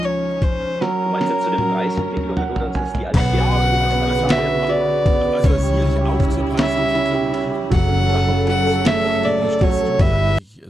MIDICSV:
0, 0, Header, 1, 6, 480
1, 0, Start_track
1, 0, Tempo, 773196
1, 502, Time_signature, 6, 3, 24, 8
1, 2902, Tempo, 760456
1, 6506, End_track
2, 0, Start_track
2, 0, Title_t, "Violin"
2, 0, Program_c, 0, 40
2, 30, Note_on_c, 0, 73, 86
2, 269, Note_on_c, 0, 72, 90
2, 278, Note_off_c, 0, 73, 0
2, 514, Note_on_c, 0, 70, 89
2, 524, Note_off_c, 0, 72, 0
2, 1476, Note_off_c, 0, 70, 0
2, 1964, Note_on_c, 0, 78, 127
2, 2676, Note_on_c, 0, 76, 102
2, 2685, Note_off_c, 0, 78, 0
2, 2910, Note_on_c, 0, 74, 100
2, 2920, Note_off_c, 0, 76, 0
2, 3392, Note_on_c, 0, 73, 93
2, 3402, Note_off_c, 0, 74, 0
2, 3868, Note_off_c, 0, 73, 0
2, 4113, Note_on_c, 0, 76, 103
2, 4622, Note_off_c, 0, 76, 0
2, 4829, Note_on_c, 0, 78, 111
2, 5279, Note_off_c, 0, 78, 0
2, 5307, Note_on_c, 0, 78, 113
2, 5549, Note_on_c, 0, 76, 113
2, 5558, Note_off_c, 0, 78, 0
2, 5787, Note_on_c, 0, 74, 95
2, 5796, Note_off_c, 0, 76, 0
2, 6030, Note_on_c, 0, 73, 98
2, 6039, Note_off_c, 0, 74, 0
2, 6266, Note_on_c, 0, 76, 118
2, 6275, Note_off_c, 0, 73, 0
2, 6506, Note_off_c, 0, 76, 0
2, 6506, End_track
3, 0, Start_track
3, 0, Title_t, "Grand piano"
3, 0, Program_c, 1, 0
3, 0, Control_c, 1, 64, 127
3, 0, Note_on_c, 1, 49, 58
3, 0, Note_on_c, 1, 56, 49
3, 0, Note_on_c, 1, 61, 53
3, 0, Note_on_c, 1, 65, 54
3, 238, Note_off_c, 1, 56, 0
3, 478, Note_off_c, 1, 49, 0
3, 479, Note_off_c, 1, 61, 0
3, 480, Note_off_c, 1, 65, 0
3, 503, Note_on_c, 1, 54, 64
3, 510, Control_c, 1, 64, 0
3, 611, Control_c, 1, 64, 127
3, 744, Note_on_c, 1, 61, 53
3, 977, Note_off_c, 1, 54, 0
3, 986, Note_on_c, 1, 54, 53
3, 1216, Note_off_c, 1, 61, 0
3, 1226, Note_on_c, 1, 61, 57
3, 1469, Note_on_c, 1, 78, 67
3, 1693, Note_off_c, 1, 78, 0
3, 1713, Note_on_c, 1, 80, 62
3, 1926, Note_off_c, 1, 54, 0
3, 1927, Note_off_c, 1, 61, 0
3, 1934, Note_off_c, 1, 80, 0
3, 1953, Note_on_c, 1, 59, 67
3, 1959, Control_c, 1, 64, 0
3, 2069, Note_on_c, 1, 66, 56
3, 2076, Control_c, 1, 64, 127
3, 2191, Note_on_c, 1, 71, 58
3, 2299, Note_off_c, 1, 66, 0
3, 2309, Note_on_c, 1, 66, 57
3, 2414, Note_off_c, 1, 59, 0
3, 2423, Note_on_c, 1, 59, 59
3, 2535, Note_off_c, 1, 71, 0
3, 2544, Note_on_c, 1, 71, 56
3, 2657, Note_off_c, 1, 66, 0
3, 2666, Note_on_c, 1, 66, 73
3, 2779, Note_off_c, 1, 71, 0
3, 2788, Note_on_c, 1, 71, 55
3, 2894, Note_off_c, 1, 66, 0
3, 2904, Note_on_c, 1, 66, 60
3, 3017, Note_off_c, 1, 71, 0
3, 3026, Note_on_c, 1, 71, 60
3, 3132, Note_off_c, 1, 59, 0
3, 3142, Note_on_c, 1, 59, 64
3, 3258, Note_off_c, 1, 71, 0
3, 3267, Note_on_c, 1, 71, 57
3, 3370, Note_off_c, 1, 66, 0
3, 3376, Note_off_c, 1, 59, 0
3, 3382, Note_off_c, 1, 71, 0
3, 3384, Note_on_c, 1, 61, 69
3, 3394, Control_c, 1, 64, 0
3, 3493, Control_c, 1, 64, 127
3, 3503, Note_on_c, 1, 67, 56
3, 3613, Note_off_c, 1, 61, 0
3, 3623, Note_on_c, 1, 61, 63
3, 3734, Note_off_c, 1, 67, 0
3, 3743, Note_on_c, 1, 67, 63
3, 3854, Note_off_c, 1, 61, 0
3, 3863, Note_on_c, 1, 61, 60
3, 3974, Note_off_c, 1, 67, 0
3, 3983, Note_on_c, 1, 67, 55
3, 4092, Note_off_c, 1, 61, 0
3, 4102, Note_on_c, 1, 61, 75
3, 4211, Note_off_c, 1, 67, 0
3, 4221, Note_on_c, 1, 67, 53
3, 4335, Note_off_c, 1, 61, 0
3, 4344, Note_on_c, 1, 61, 64
3, 4449, Note_off_c, 1, 67, 0
3, 4459, Note_on_c, 1, 67, 61
3, 4565, Note_off_c, 1, 61, 0
3, 4575, Note_on_c, 1, 61, 63
3, 4686, Note_off_c, 1, 67, 0
3, 4696, Note_on_c, 1, 67, 57
3, 4811, Note_off_c, 1, 61, 0
3, 4814, Note_on_c, 1, 54, 69
3, 4815, Note_off_c, 1, 67, 0
3, 4832, Control_c, 1, 64, 0
3, 4934, Note_on_c, 1, 61, 56
3, 4959, Control_c, 1, 64, 127
3, 5058, Note_on_c, 1, 69, 63
3, 5179, Note_on_c, 1, 49, 64
3, 5295, Note_off_c, 1, 54, 0
3, 5304, Note_on_c, 1, 54, 60
3, 5410, Note_off_c, 1, 69, 0
3, 5420, Note_on_c, 1, 69, 59
3, 5538, Note_on_c, 1, 57, 77
3, 5652, Note_off_c, 1, 69, 0
3, 5661, Note_on_c, 1, 69, 59
3, 5870, Note_off_c, 1, 61, 0
3, 5888, Note_off_c, 1, 69, 0
3, 5897, Note_on_c, 1, 69, 64
3, 6011, Note_off_c, 1, 54, 0
3, 6020, Note_on_c, 1, 54, 67
3, 6113, Note_off_c, 1, 49, 0
3, 6129, Note_off_c, 1, 69, 0
3, 6138, Note_on_c, 1, 69, 57
3, 6237, Note_off_c, 1, 57, 0
3, 6253, Note_off_c, 1, 54, 0
3, 6256, Note_off_c, 1, 69, 0
3, 6264, Note_on_c, 1, 55, 69
3, 6269, Control_c, 1, 64, 0
3, 6382, Control_c, 1, 64, 127
3, 6388, Note_on_c, 1, 64, 58
3, 6506, Note_off_c, 1, 55, 0
3, 6506, Note_off_c, 1, 64, 0
3, 6506, End_track
4, 0, Start_track
4, 0, Title_t, "String section"
4, 0, Program_c, 2, 48
4, 0, Note_on_c, 2, 53, 73
4, 0, Note_on_c, 2, 61, 66
4, 0, Note_on_c, 2, 63, 62
4, 476, Note_off_c, 2, 63, 0
4, 485, Note_off_c, 2, 53, 0
4, 504, Note_on_c, 2, 54, 69
4, 506, Note_on_c, 2, 70, 76
4, 1923, Note_off_c, 2, 61, 0
4, 1936, Note_off_c, 2, 54, 0
4, 1937, Note_off_c, 2, 70, 0
4, 1949, Note_on_c, 2, 50, 83
4, 1950, Note_on_c, 2, 49, 82
4, 1950, Note_on_c, 2, 59, 72
4, 3370, Note_off_c, 2, 49, 0
4, 3370, Note_off_c, 2, 50, 0
4, 3370, Note_off_c, 2, 59, 0
4, 3385, Note_on_c, 2, 64, 86
4, 3387, Note_on_c, 2, 55, 76
4, 3390, Note_on_c, 2, 49, 81
4, 4809, Note_off_c, 2, 64, 0
4, 4810, Note_off_c, 2, 55, 0
4, 4811, Note_off_c, 2, 49, 0
4, 4825, Note_on_c, 2, 69, 93
4, 4826, Note_on_c, 2, 49, 72
4, 4826, Note_on_c, 2, 54, 85
4, 6247, Note_off_c, 2, 49, 0
4, 6247, Note_off_c, 2, 54, 0
4, 6247, Note_off_c, 2, 69, 0
4, 6257, Note_on_c, 2, 55, 84
4, 6259, Note_on_c, 2, 71, 88
4, 6261, Note_on_c, 2, 64, 76
4, 6506, Note_off_c, 2, 55, 0
4, 6506, Note_off_c, 2, 64, 0
4, 6506, Note_off_c, 2, 71, 0
4, 6506, End_track
5, 0, Start_track
5, 0, Title_t, "Fingered electric bass"
5, 0, Program_c, 3, 33
5, 0, Note_on_c, 3, 37, 83
5, 476, Note_off_c, 3, 37, 0
5, 1950, Note_on_c, 3, 35, 107
5, 3359, Note_off_c, 3, 35, 0
5, 3385, Note_on_c, 3, 37, 108
5, 4798, Note_off_c, 3, 37, 0
5, 4823, Note_on_c, 3, 30, 109
5, 6235, Note_off_c, 3, 30, 0
5, 6258, Note_on_c, 3, 31, 112
5, 6506, Note_off_c, 3, 31, 0
5, 6506, End_track
6, 0, Start_track
6, 0, Title_t, "Drums"
6, 18, Note_on_c, 9, 42, 41
6, 81, Note_off_c, 9, 42, 0
6, 259, Note_on_c, 9, 36, 82
6, 259, Note_on_c, 9, 42, 38
6, 321, Note_off_c, 9, 36, 0
6, 321, Note_off_c, 9, 42, 0
6, 508, Note_on_c, 9, 38, 53
6, 570, Note_off_c, 9, 38, 0
6, 751, Note_on_c, 9, 38, 57
6, 813, Note_off_c, 9, 38, 0
6, 983, Note_on_c, 9, 48, 64
6, 1045, Note_off_c, 9, 48, 0
6, 1226, Note_on_c, 9, 47, 73
6, 1288, Note_off_c, 9, 47, 0
6, 1346, Note_on_c, 9, 45, 62
6, 1408, Note_off_c, 9, 45, 0
6, 1470, Note_on_c, 9, 45, 74
6, 1532, Note_off_c, 9, 45, 0
6, 1589, Note_on_c, 9, 43, 75
6, 1652, Note_off_c, 9, 43, 0
6, 1707, Note_on_c, 9, 43, 86
6, 1769, Note_off_c, 9, 43, 0
6, 1829, Note_on_c, 9, 43, 85
6, 1891, Note_off_c, 9, 43, 0
6, 1948, Note_on_c, 9, 49, 108
6, 1948, Note_on_c, 9, 51, 71
6, 1949, Note_on_c, 9, 36, 117
6, 2010, Note_off_c, 9, 49, 0
6, 2010, Note_off_c, 9, 51, 0
6, 2011, Note_off_c, 9, 36, 0
6, 2185, Note_on_c, 9, 51, 35
6, 2247, Note_off_c, 9, 51, 0
6, 2425, Note_on_c, 9, 51, 41
6, 2487, Note_off_c, 9, 51, 0
6, 2662, Note_on_c, 9, 51, 72
6, 2671, Note_on_c, 9, 38, 109
6, 2725, Note_off_c, 9, 51, 0
6, 2733, Note_off_c, 9, 38, 0
6, 2899, Note_on_c, 9, 51, 40
6, 2962, Note_off_c, 9, 51, 0
6, 3143, Note_on_c, 9, 36, 100
6, 3144, Note_on_c, 9, 51, 40
6, 3206, Note_off_c, 9, 36, 0
6, 3207, Note_off_c, 9, 51, 0
6, 3384, Note_on_c, 9, 51, 77
6, 3385, Note_on_c, 9, 36, 117
6, 3447, Note_off_c, 9, 51, 0
6, 3448, Note_off_c, 9, 36, 0
6, 3626, Note_on_c, 9, 51, 35
6, 3689, Note_off_c, 9, 51, 0
6, 3864, Note_on_c, 9, 36, 90
6, 3864, Note_on_c, 9, 51, 41
6, 3927, Note_off_c, 9, 36, 0
6, 3927, Note_off_c, 9, 51, 0
6, 4101, Note_on_c, 9, 51, 77
6, 4110, Note_on_c, 9, 38, 116
6, 4164, Note_off_c, 9, 51, 0
6, 4173, Note_off_c, 9, 38, 0
6, 4340, Note_on_c, 9, 51, 42
6, 4403, Note_off_c, 9, 51, 0
6, 4583, Note_on_c, 9, 51, 39
6, 4646, Note_off_c, 9, 51, 0
6, 4822, Note_on_c, 9, 36, 121
6, 4822, Note_on_c, 9, 51, 75
6, 4885, Note_off_c, 9, 36, 0
6, 4885, Note_off_c, 9, 51, 0
6, 5060, Note_on_c, 9, 51, 36
6, 5123, Note_off_c, 9, 51, 0
6, 5297, Note_on_c, 9, 51, 43
6, 5360, Note_off_c, 9, 51, 0
6, 5538, Note_on_c, 9, 51, 76
6, 5547, Note_on_c, 9, 38, 114
6, 5601, Note_off_c, 9, 51, 0
6, 5610, Note_off_c, 9, 38, 0
6, 5779, Note_on_c, 9, 51, 41
6, 5842, Note_off_c, 9, 51, 0
6, 6017, Note_on_c, 9, 51, 41
6, 6018, Note_on_c, 9, 36, 99
6, 6080, Note_off_c, 9, 51, 0
6, 6081, Note_off_c, 9, 36, 0
6, 6259, Note_on_c, 9, 36, 120
6, 6260, Note_on_c, 9, 51, 72
6, 6322, Note_off_c, 9, 36, 0
6, 6323, Note_off_c, 9, 51, 0
6, 6506, End_track
0, 0, End_of_file